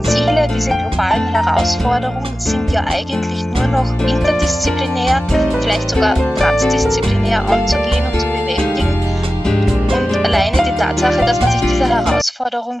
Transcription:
0.04 A#1 A#2 F3 A3 D4 D5, kick, cross-stick, closed hi-hat
0.27 F5, closed hi-hat
0.48 F3 A3 D4, closed hi-hat
0.70 F2 G5, closed hi-hat
0.92 F2, kick, cross-stick, closed hi-hat
1.11 F2 A5, closed hi-hat
1.15 F3 A3 D4
1.35 A#5, closed hi-hat
1.57 F3 A3 D4 F5, kick, cross-stick, closed hi-hat
1.79 A#1 A#2 F3 A3 D4, kick, closed hi-hat
2.02 closed hi-hat
2.24 cross-stick, closed hi-hat
2.45 F2 F3 A3 D4, kick, closed hi-hat
2.67 F2, kick, closed hi-hat
2.89 F2, cross-stick, closed hi-hat
3.12 F3 A3 D4, closed hi-hat
3.34 closed hi-hat
3.55 A#1 A#2 F3 A3 D4 F4 D5 A5, kick, cross-stick, closed hi-hat
3.77 closed hi-hat
3.99 F3 A3 D4, closed hi-hat
4.04 C5
4.20 F2, closed hi-hat
4.24 D5
4.42 F2, kick, cross-stick, closed hi-hat
4.64 F2 F3 D4 A#4, closed hi-hat
4.85 closed hi-hat
5.07 kick, cross-stick, closed hi-hat
5.28 A1 A2 G3 C4 D#4 G4 D#5, kick, closed hi-hat
5.34 D#5
5.50 B4, closed hi-hat
5.72 cross-stick, closed hi-hat
5.94 D#2 C4 F#4 A4, closed hi-hat
6.15 D2 D3 C4 F#4 C5 D5, kick, closed hi-hat
6.37 A1 D5, cross-stick, closed hi-hat
6.59 C4 F#4 A4, closed hi-hat
6.81 kick, closed hi-hat
6.85 A#4
7.02 G1 G3 A#3 F4 G4 F5, kick, cross-stick, closed hi-hat
7.25 closed hi-hat
7.47 A#3 F4 A4, closed hi-hat
7.52 F5
7.69 D2 D5, closed hi-hat
7.92 D2 D3, kick, cross-stick, closed hi-hat
8.13 D2 A#3 F4 A4, closed hi-hat
8.36 closed hi-hat
8.57 G#3 D#4 G4, kick, cross-stick, closed hi-hat
8.79 F1 F3 G#3 D#4, kick, closed hi-hat
9.02 closed hi-hat
9.23 cross-stick, closed hi-hat
9.45 G#1 G#3 D4 G4, kick, closed hi-hat
9.67 A#1 A#2 C4 D5, kick, closed hi-hat
9.89 F2 C5, cross-stick, closed hi-hat
10.09 G#3 D4 G4, closed hi-hat
10.14 D5
10.32 E5, kick, closed hi-hat
10.53 D#2 D#3 G3 D4 F4 D5 F5, kick, cross-stick, closed hi-hat
10.59 F5
10.76 A#4, closed hi-hat
10.97 G3 D4 F4, closed hi-hat
11.03 D5
11.19 A#1 F5, closed hi-hat
11.40 A#1 A#2 F#5, kick, cross-stick, closed hi-hat
11.47 G5
11.62 A#1 G3 D4 F4, closed hi-hat
11.84 closed hi-hat
11.90 F5
12.06 D#3 A#3 D4, kick, cross-stick, closed hi-hat
12.11 D5

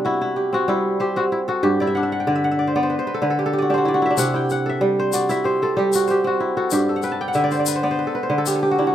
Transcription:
Already playing: C3 G3 A3 B3 D4 E4 G4 A4
0.05 E4 F#4
0.21 E4
0.36 G4
0.53 C4 F#4
0.68 G3 E4 G4
1.00 G4 C5
1.16 C4 F#4
1.32 E4
1.48 F#4 A4
1.63 G2 G4
1.80 E4 D5
1.87 E5
1.95 D4 F#5
2.03 E5
2.12 F#5
2.20 G5
2.27 D3 D5
2.35 E5
2.44 F#5
2.51 E5
2.59 D5
2.67 C5
2.76 B3 D5
2.83 C5
2.90 B4
2.99 C5
3.07 B4
3.14 A4
3.22 D3 B4
3.30 A4
3.39 G4
3.46 A4
3.53 G4
3.58 F#4 D5
3.70 D4 G4
3.74 F#4 C5
3.85 E4 D5
3.94 F#4
4.02 E4 E5
4.10 D4
4.17 C3 G4 F#5, shaker
4.34 E4 G5
4.50 F#5, shaker
4.66 A4 E5
4.81 G3
4.99 C5
5.13 F#4 D5, shaker
5.29 E4 E5, shaker
5.44 G4 C5
5.62 C4 A4
5.77 G3 G4
5.93 F#4, shaker
6.07 G4 C5, shaker
6.24 C4 F#4
6.40 E4
6.57 F#4 A4
6.71 G2 G4, shaker
6.89 A4
6.96 F#5
7.02 B4 G5, shaker
7.12 A5
7.21 D5 G5
7.28 F#5
7.34 D3 E5, shaker
7.44 D5
7.51 C5, shaker
7.59 D5
7.66 B4, shaker
7.76 C5
7.83 B3 D5
7.91 C5
7.99 B4
8.07 A4
8.15 B4
8.23 C5
8.30 D3 B4
8.38 A4
8.46 G4, shaker
8.55 A4
8.63 G4
8.71 F#4
8.79 D4 E4
8.87 F#4

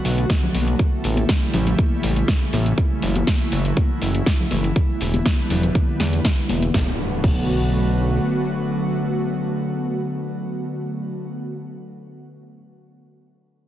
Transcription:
Already playing: D3 F#3 A3 B3 F#4
0.05 B1, open hi-hat
0.18 closed hi-hat
0.30 kick, snare, closed hi-hat
0.43 low conga
0.54 B1, open hi-hat, high conga
0.68 closed hi-hat
0.79 C#3 E3 G3 E4, kick, closed hi-hat
1.04 A1, open hi-hat
1.16 closed hi-hat, high conga
1.29 kick, snare, closed hi-hat
1.54 A1, open hi-hat, low conga
1.67 closed hi-hat, low conga
1.78 kick, closed hi-hat, high conga
2.03 A1, open hi-hat
2.16 closed hi-hat
2.28 kick, snare, closed hi-hat
2.53 A1, open hi-hat, high conga
2.66 closed hi-hat
2.78 F#3 E4, kick, closed hi-hat
3.02 F#1, open hi-hat
3.16 closed hi-hat, high conga
3.27 kick, snare, closed hi-hat
3.52 F#1, open hi-hat
3.65 closed hi-hat
3.77 kick, closed hi-hat, high conga
4.02 F#1, open hi-hat
4.15 closed hi-hat
4.26 kick, snare, closed hi-hat
4.40 low conga
4.51 F#1, open hi-hat, high conga
4.64 closed hi-hat
4.76 D3 G3 B3, kick, closed hi-hat
5.01 E1, open hi-hat
5.14 closed hi-hat, high conga
5.26 kick, snare, closed hi-hat
5.50 E1, open hi-hat, low conga
5.63 closed hi-hat, low conga
5.75 kick, closed hi-hat, high conga
6.00 E2, snare, open hi-hat
6.13 closed hi-hat
6.25 kick, snare, closed hi-hat
6.49 E1, open hi-hat, high conga
6.63 closed hi-hat
6.74 B1 D3 F#3 A3 B3 F#4, kick, snare, impact
7.24 B1, kick, crash

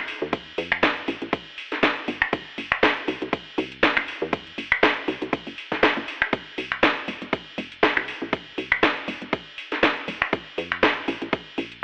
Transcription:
Already playing: F1
0.08 open hi-hat
0.22 D#2
0.33 kick, closed hi-hat, ride
0.58 F2, open hi-hat
0.72 finger snap, closed hi-hat
0.83 kick, snare, closed hi-hat, ride
0.97 closed hi-hat
1.08 A#1, open hi-hat
1.22 A#1, closed hi-hat
1.33 kick, closed hi-hat, ride
1.58 open hi-hat
1.72 snare, closed hi-hat
1.83 kick, snare, closed hi-hat, ride
1.97 closed hi-hat
2.08 G#1, open hi-hat
2.22 finger snap
2.33 C2, kick, closed hi-hat, ride
2.58 G1, open hi-hat
2.72 finger snap, closed hi-hat
2.83 kick, snare, closed hi-hat, ride
2.97 closed hi-hat
3.08 C2, open hi-hat
3.22 C2, closed hi-hat
3.33 kick, closed hi-hat, ride
3.58 C2, open hi-hat
3.72 closed hi-hat
3.83 kick, snare, closed hi-hat, ride
3.97 G1, finger snap, closed hi-hat
4.08 open hi-hat
4.22 E2
4.33 kick, closed hi-hat, ride
4.47 closed hi-hat
4.58 G1, open hi-hat
4.72 finger snap, closed hi-hat
4.83 kick, snare, closed hi-hat, ride
4.97 closed hi-hat
5.08 C2, open hi-hat
5.22 C2, closed hi-hat
5.33 G1, kick, closed hi-hat, ride
5.47 G1, open hi-hat
5.58 open hi-hat
5.72 kick, snare, closed hi-hat
5.83 kick, snare, closed hi-hat, ride
5.97 G1, closed hi-hat
6.08 open hi-hat
6.22 finger snap, closed hi-hat
6.33 F1, kick, closed hi-hat, ride
6.58 C2, open hi-hat
6.72 finger snap, closed hi-hat
6.83 kick, snare, closed hi-hat, ride
6.97 closed hi-hat
7.08 F1, open hi-hat
7.22 F1, closed hi-hat
7.33 kick, closed hi-hat, ride
7.58 F1, open hi-hat
7.72 closed hi-hat
7.83 kick, snare, closed hi-hat, ride
7.97 C2, finger snap, closed hi-hat
8.08 open hi-hat
8.22 A#1
8.33 kick, closed hi-hat, ride
8.58 C2, open hi-hat
8.72 finger snap, closed hi-hat
8.83 kick, snare, closed hi-hat, ride
8.97 closed hi-hat
9.08 F1, open hi-hat
9.22 F1, closed hi-hat
9.33 kick, closed hi-hat, ride
9.58 open hi-hat
9.72 snare, closed hi-hat
9.83 kick, snare, closed hi-hat, ride
9.97 closed hi-hat
10.08 D#1, open hi-hat
10.22 finger snap
10.33 A#1, kick, closed hi-hat, ride
10.58 F2, open hi-hat
10.72 finger snap, closed hi-hat
10.83 kick, snare, closed hi-hat, ride
10.97 closed hi-hat
11.08 A#1, open hi-hat
11.22 A#1, closed hi-hat
11.33 kick, closed hi-hat, ride
11.58 A#1, open hi-hat
11.72 closed hi-hat

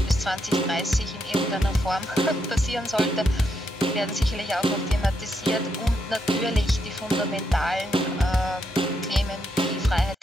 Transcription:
0.11 kick, ride
0.38 ride
0.51 snare, ride
0.79 ride
0.93 kick, ride
1.21 ride
1.34 snare, ride
1.62 kick, snare, ride
1.75 kick, ride
2.03 ride
2.16 snare, ride
2.44 ride
2.57 kick, ride
2.85 ride
2.98 snare, ride
3.26 kick, ride
3.39 kick, ride
3.67 ride
3.81 snare, ride
4.09 ride
4.22 kick, ride
4.50 ride
4.63 snare, ride
4.91 kick, ride
5.04 kick, ride
5.32 ride
5.46 snare, ride
5.74 ride
5.87 kick, ride
6.15 ride
6.28 snare, ride
6.56 kick, ride
6.69 kick, ride
6.97 ride
7.10 snare, ride
7.38 ride
7.52 kick, ride
7.80 ride
7.93 snare, ride
8.21 kick, ride
8.34 kick, ride
8.62 ride
8.76 snare, ride
9.03 ride
9.16 kick, ride
9.44 ride
9.57 snare, ride
9.85 kick, ride
9.98 kick, ride

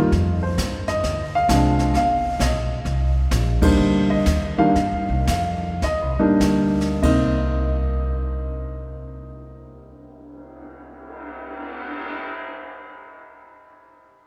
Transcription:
Already playing: G2 G3 A#3 F4
0.12 F2, brush sweep, kick, snare
0.43 C5
0.58 G2, kick, snare, hi-hat pedal
0.88 D#5, snare
1.03 D2, brush sweep, kick, snare
1.35 F5
1.48 C2 F3 G#3 C4 D4, kick, snare, hi-hat pedal
1.79 snare
1.94 G1 F5, brush sweep, kick, snare
2.39 B1 D#5, kick, snare, hi-hat pedal
2.85 C2, brush sweep, kick, snare
3.31 A#1, kick, snare, hi-hat pedal
3.62 G3 A#3 D4 D#4 C5, kick, ride
3.77 D2, brush sweep
4.10 D#5
4.26 D#2, kick, snare, hi-hat pedal
4.58 D#3 G3 A#3 D4 F5
4.75 G2, brush sweep, kick, snare
4.92 D#2
5.09 C2
5.27 F2 F5, kick, snare, hi-hat pedal
5.82 D#2 D#5, brush sweep, kick, snare
6.02 C2
6.19 A#1 G3 A#3 D4 D#4
6.40 D2, kick, snare, hi-hat pedal
6.81 snare
7.02 C2 C3 A#3 C4 D#4 D#5, kick, crash
7.45 cymbal swell

